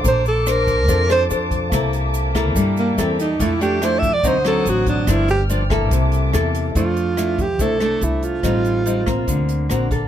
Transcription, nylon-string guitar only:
\new Staff \with { instrumentName = "Nylon-string guitar" } { \time 4/4 \key f \major \tempo 4 = 143 << { <d' a' c''>8 r8 <d' c''>4 <d' a' c''>8 <d' a' c''>8 <d' a' c''>4 | <bes e' a'>4. <bes e' a'>4. <bes e' a'>8 r8 | <a d' e'>8 <a d' e'>8 <a d' e'>8 r8 <fis c' ees'>8 <fis c' ees'>4. | <f bes d'>8 r8 <f bes d'>8 <bes e' a'>4. <bes e' a'>4 |
<a d'>4 <a d' e'>8 r8 <a d' e'>8 <a d' e'>4. | <g c' ees'>4 <g c' ees'>8 <bes c'>4. <bes c' fis'>8 <bes a'>8 | } \\ { bes2 f2 | c2 g2 | f2 d2 | g,2 c2 |
f2 c2 | a,2 d2 | } >> }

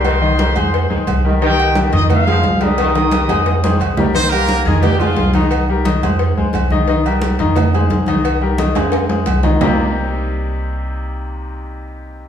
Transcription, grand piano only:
\new Staff \with { instrumentName = "Grand piano" } { \time 4/4 \key c \minor \tempo 4 = 176 <g g' bes'>8 <ees ees' ees''>8 <g g' bes'>8 <aes aes' c''>4 <aes aes' c''>4 <g g' bes'>8 | <ees ees' ees''>4 <g g' bes'>8 <ees ees' ees''>4 <aes aes' c''>4 <g g' bes'>8~ | <g g' bes'>8 <ees ees' ees''>8 <g g' bes'>8 <aes aes' c''>4 <aes aes' c''>4 <g g' bes'>8 | <ees ees' ees''>8 <g g' bes'>4 <ees ees' ees''>4 <aes aes' c''>4 <ees ees' ees''>8~ |
<ees ees' ees''>8 <g g' bes'>8 <ees ees' ees''>8 <aes aes' c''>4 <aes aes' c''>4 <ees ees' ees''>8 | <ees ees' ees''>8 <g g' bes'>4 <ees ees' ees''>4 <aes aes' c''>4 <ees ees' ees''>8~ | <ees ees' ees''>8 <g g' bes'>8 <ees ees' ees''>8 <aes aes' c''>4 <aes aes' c''>4 <ees ees' ees''>8 | <c g bes c' ees' g'>1~ |
<c g bes c' ees' g'>1 | }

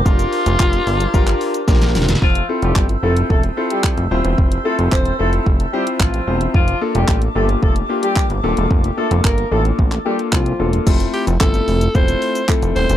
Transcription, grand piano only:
\new Staff \with { instrumentName = "Grand piano" } { \time 4/4 \key f \major \tempo 4 = 111 <d' f' g' bes'>4 <d' f' g' bes'>4 <d' f' g' bes'>4 <d' f' g' bes'>4 | r8 <c' e' f' a'>4 <c' e' f' a'>4 <c' e' f' a'>4 <c' e' f' c''>8~ | <c' e' f' c''>8 <c' e' f' a'>4 <c' e' f' a'>4 <c' e' f' c''>4 <c' e' f' c''>8 | r8 <bes d' f' a'>4 <bes d' f' g'>4 <bes d' f' g'>4 <bes d' f' a'>8~ |
<bes d' f' a'>8 <bes d' f' a'>4 <bes d' f' a'>4 <bes d' f' a'>4 <bes d' f' a'>8 | <a c' e' f' a'>4 <a c' e' f' a'>4 <a c' e' f' a'>4 <a c' e' f' a'>4 | }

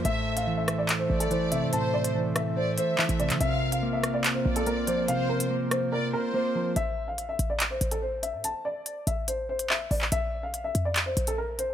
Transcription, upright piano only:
\new Staff \with { instrumentName = "Upright piano" } { \time 4/4 \key a \phrygian \tempo 4 = 143 e''8. f''8 e''8 d''8 c''8 a'16 c''8 e''8 | a''8 d''4 e''8 c''8 c''8 e''8 d''8 | e''8. f''8 e''8 d''8 c''8 a'16 bes'8 c''8 | f''8 bes'4 c''8 bes'8 bes'8 c''8 r8 |
e''8. f''8 e''8 d''8 c''8 a'16 c''8 e''8 | a''8 d''4 e''8 c''8 c''8 e''8 d''8 | e''8. f''8 e''8 d''8 c''8 a'16 bes'8 c''8 | }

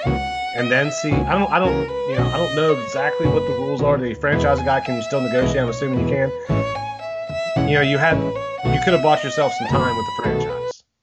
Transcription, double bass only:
\new Staff \with { instrumentName = "Double bass" } { \clef bass \time 4/4 \key b \mixolydian \tempo 4 = 112 cis,8 r4. cis,8 r8 cis,8 r8 | b,,8 r4. fis,,8 r8 b,,8 d,8 | e,8 r4. b,,8 r8 e,8 r8 | a,,8 r4. e,,8 r8 a,,8 r8 |
b,,8 r4. fis,,8 r8 b,,8 r8 | }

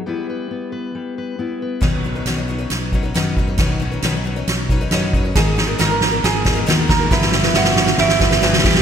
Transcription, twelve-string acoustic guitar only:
\new Staff \with { instrumentName = "Twelve-string acoustic guitar" } { \time 4/4 \key b \major \tempo 4 = 136 r1 | <b, dis fis cis' dis' b'>8 <fis cis' dis' b'>16 <fis cis' dis' b'>16 <b, dis fis cis' dis' b'>16 <fis cis' dis' b'>16 <fis cis' dis' b'>16 <fis cis' dis' b'>8. <fis cis' dis' b'>16 <fis cis' dis' b'>16 <b, dis fis cis' dis' b'>8 <fis cis' dis' b'>16 <fis cis' dis' b'>16 | <b, dis fis cis' dis' b'>8 <fis cis' dis' b'>16 <fis cis' dis' b'>16 <b, dis fis cis' dis' b'>16 <fis cis' dis' b'>16 <fis cis' dis' b'>16 <fis cis' dis' b'>8. <fis cis' dis' b'>16 <fis cis' dis' b'>16 <b, dis fis cis' dis' b'>8 <fis cis' dis' b'>16 <fis cis' dis' b'>16 | <gis, dis gis b dis' ais'>8 <gis b dis' ais'>16 <gis b dis' ais'>16 <gis, dis gis b dis' ais'>16 <gis b dis' ais'>16 <gis b dis' ais'>16 <gis b dis' ais'>8. <gis b dis' ais'>16 <gis b dis' ais'>16 <gis, dis gis b dis' ais'>8 <gis b dis' ais'>16 <gis b dis' ais'>16 |
<g b e' b'>8 <g b e' b'>16 <b e' b'>16 <g b e' b'>16 <b e' b'>16 <g b e' b'>16 <b e' b'>8. <g b e' b'>16 <b e' b'>16 <g b e' b'>8 <g b e' b'>8 | }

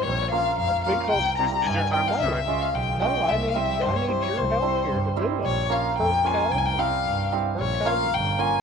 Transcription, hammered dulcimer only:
\new Staff \with { instrumentName = "Hammered dulcimer" } { \time 2/4 \tempo 4 = 111 r8 <bes des' f'>16 r8. <bes des' f'>16 r16 | r8 <g c' e'>16 r8. <g c' e'>16 r16 | r8 <aes des' f'>16 r8. <aes des' f'>16 r16 | r8 <g c' e'>16 r8. <g c' e'>16 r16 |
r8 <g c' e'>16 r8. <g c' e'>16 r16 | r8 <bes des' f'>16 r8. <bes des' f'>16 r16 | r8 <g c' e'>16 r8. <g c' e'>16 r16 | r8 <bes des' f'>16 r8. <bes des' f'>16 r16 | }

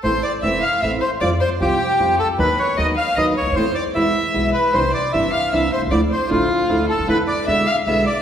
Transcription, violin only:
\new Staff \with { instrumentName = "Violin" } { \time 3/4 \key a \minor \tempo 4 = 153 c''8 d''8 e''8 f''8 e''8 c''8 | d''8 c''8 g'4. a'8 | b'8 cis''8 dis''8 f''8 dis''8 cis''8 | c''8 d''8 e''4. b'8 |
c''8 d''8 e''8 f''8 e''8 c''8 | d''8 c''8 f'4. a'8 | b'8 d''8 e''8 f''8 e''8 d''8 | }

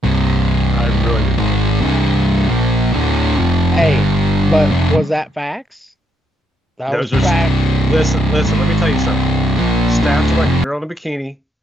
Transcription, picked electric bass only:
\new Staff \with { instrumentName = "Picked electric bass" } { \clef bass \time 4/4 \key c \minor \tempo 4 = 68 c,,4. aes,,8 c,,8. bes,,8 d,,8 f,,16~ | f,,16 g,,4 f,,16 r2 r8 | c,,4. aes,,8 c,,8. bes,,8 d,,8 f,,16 | }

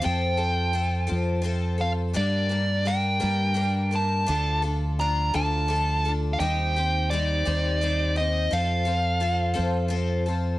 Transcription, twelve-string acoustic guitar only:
\new Staff \with { instrumentName = "Twelve-string acoustic guitar" } { \time 6/8 \key f \mixolydian \tempo 4. = 57 <f c' f' a'>8 <c' f' a'>8 <f c' f' a'>8 <f c' f' a'>8 <f c' f' a'>8 <c' f' a'>8 | <g, d g bes d' bes'>8 <g bes d' bes'>8 <g bes d' bes'>8 <g, d g bes d' bes'>8 <g bes d' bes'>8 <g bes d' bes'>8 | <d f d' f' a'>8 <d' f' a'>8 <f d' f'>8 <d f d' f' a'>8 <f d' f' a'>8 <d' f' a'>8 | <ees g c' ees' g'>8 <c' ees' g'>8 <g c' ees' g'>8 <ees g c' ees' g'>8 <g c' ees' g'>8 <c' ees' g'>8 |
<f c' f' a'>8 <c' f' a'>8 <f c' f' a'>8 <f c' f' a'>8 <f c' f' a'>8 <c' f' a'>8 | }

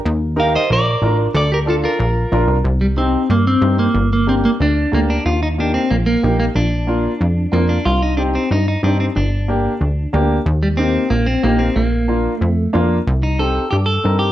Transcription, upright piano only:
\new Staff \with { instrumentName = "Upright piano" } { \time 4/4 \key c \dorian \tempo 4 = 184 r4 <ees' g' bes'>8 r4. <d' f' bes'>8 r8 | r4 <d' f' a'>8 r4. <d' f' bes'>8 r8 | r4 <c' ees' g'>8 r4. <c' ees' g'>8 r8 | r4 <bes d' g'>8 r4. <bes d' g'>8 r8 |
r4 <bes ees' g'>8 r4. <bes ees' g'>8 r8 | r4 <bes d' f'>8 r4. <bes d' f'>8 r8 | r4 <c' ees' g'>8 r4. <c' ees' g'>8 r8 | r4 <bes d' g'>8 r4. <bes d' g'>8 r8 |
r4 <bes ees' g'>8 r4. <bes ees' g'>8 r8 | r4 <bes d' f'>8 r4. <bes d' f'>8 r8 | r4 <c' ees' g'>8 r4. <c' ees' bes'>8 r8 | }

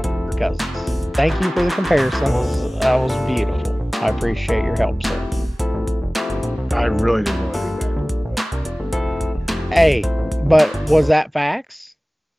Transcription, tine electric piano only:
\new Staff \with { instrumentName = "Tine electric piano" } { \time 4/4 \key f \major \tempo 4 = 108 << { r1 | r1 | r1 | r2. r16 <d' bes'>16 <f' d''>16 <c' a'>16~ |
<c' a'>16 r2 r8. <e' c''>16 <f' d''>8 <e' c''>16 | } \\ { <f c' e' a'>8. r8 <f c' e' a'>8. r16 <f c' e' g'>4 r8 <f c' e' a'>16 | <f a c' d' a'>8. r16 <f a c' d' a'>8 <g bes d' f' a'>4~ <g bes d' f' a'>16 r16 <g bes d' f' g'>8. r16 | <f a c' e' a'>8. r16 <f a c' e' g'>8. r16 <f a c' e' a'>8. r16 <f a c' e' g'>8. r16 | <f a c' d' a'>8. r16 <f a c' d' e'>8 <g bes d' f' a'>4~ <g bes d' f' a'>16 r4 r16 |
<f a c' e' a'>8. r16 <f a c' e' g'>8. r16 <f a c' e' c''>8. r4 r16 | } >> }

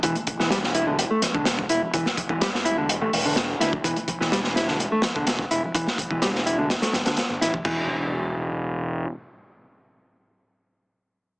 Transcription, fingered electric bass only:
\new Staff \with { instrumentName = "Fingered electric bass" } { \clef bass \time 4/4 \key e \minor \tempo 4 = 126 e,,16 r8 e,,4~ e,,16 r8. e,,8 r16 e,,16 r16 | e,,16 r8 e,,4. a,,16 e,,8. r16 d,16 r16 | e,,16 r8 e,,4~ e,,16 r8. e,,8 r16 e,,16 r16 | e,,16 r8 e,,4~ e,,16 r8 g,,16 r8 g,,16 a,,16 r16 |
e,,2. r4 | r1 | }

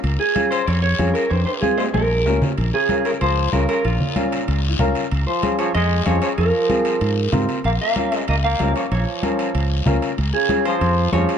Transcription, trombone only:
\new Staff \with { instrumentName = "Trombone" } { \clef bass \time 4/4 \key bes \minor \tempo 4 = 189 r1 | r1 | r8 des4 des8 f4 des8 des8 | bes,2. r4 |
r8 f4 f8 aes4 f8 f8 | f2. r4 | bes8 bes4. bes8 bes4 f8 | f2.~ f8 r8 |
r8 des4 f4. f4 | }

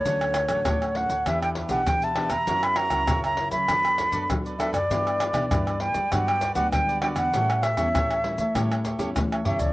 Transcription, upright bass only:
\new Staff \with { instrumentName = "Upright bass" } { \clef bass \time 4/4 \key d \major \tempo 4 = 99 d,8. a,,16 d,8. d,16 e,8. b,,16 e8. e,16 | fis,8. cis,16 fis,8. fis16 fis,8. fis,16 fis8. fis,16 | g,8. b,,16 g,8. g16 g,8. d,16 g8. e,16 | a,8. e,16 a,8. a16 a,8. e,16 a8 b,,16 cis,16 | }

